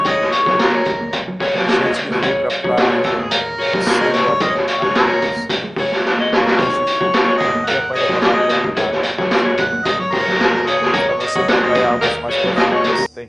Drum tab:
HH |x-x-x-x-x-o-x-x-|x-x-x-x-x-o-x-x-|x-x-x-x-x-o-----|x-x-x-x-x-o-x-x-|
SD |-o-oo------ooo-o|----o-o----oo-o-|-o-oo------oo-oo|----o-o----oo-o-|
BD |o--o--o-o-o-----|o--o--o----o---o|o--o--o-o-o-----|o--o--o----o---o|

HH |x-x-x-x-x-o-x-x-|x-x-x-x-x-o-x-x-|
SD |-o-oo------oo--o|----o-o----oo-o-|
BD |o--o--o-o-o-----|o--o--o----o---o|